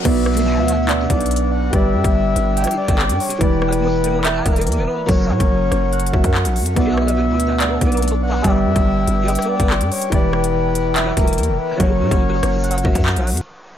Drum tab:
CC |x-----------------------------------------------------------------------------------------------|------------------------------------------------------------------------------------------------|------------------------------------------------------------------------------------------------|------------------------------------------------------------------------------------------------|
HH |x-----------------x-----------------x-----------x-----------x-----x--x--x--x--------------------|x-----------------x-----------------x-----------x---x---x---------x-----------x-----o-----x-----|x-----------------x-----------------x-----------x-----------x-----x--x--x--x--------------------|x-----------------x-----------------x-----------x---x---x---------x-----------x-----o-----x-----|
CP |------------------------------------------------x-----------------------------------------------|------------------------------------------------------------------------x-----------------------|------------------------------------------------x-----------------------------------------------|------------------------------------------------------------------------x-----------------------|
SD |------------r-----------------------------------------------------------------------------------|------------------------------------------------------r-----------------------------------------|------------r-----------------------------------------------------------------------------------|------------------------------------r-----------------------------------------------------------|
BD |o-----------------------------------------------------------o-----------------------------------|o-----------------o-----------------------------------------------o-----------------------------|o-----------------------------------------------------------o-----------------------------------|o-----------------o-----------------------------------------o-----o-----------------------------|

CC |------------------------------------------------------------------------------------------------|------------------------------------------------------------------------------------------------|------------------------------------------------------------------------------------------------|------------------------------------------------------------------------------------------------|
HH |x-----------------x-----------------x-----------x-----------x-----x--x--x--x--------------------|x-----------------x-----------------x-----------x---x---x---------x-----------x-----o-----x-----|x-----------------x-----------------x-----------x-----------x-----x--x--x--x--------------------|x-----------------x-----------------x-----------x---x---x---------x-----------x-----o-----x-----|
CP |------------------------------------------------x-----------------------------------------------|------------------------------------------------------------------------x-----------------------|------------------------------------------------x-----------------------------------------------|------------------------------------------------------------------------x-----------------------|
SD |------------r-----------------------------------------------------------------------------------|------------------------------------------------------r-----------------------------------------|------------r-----------------------------------------------------------------------------------|------------------------------------r-----------------------------------------------------------|
BD |o-----------------------------------------------------------o-----------------------------------|o-----------------o-----------------------------------------------o-----------------------------|o-----------------------------------------------------------o-----------------------------------|o-----------------o-----------------------------------------o-----o-----------------------------|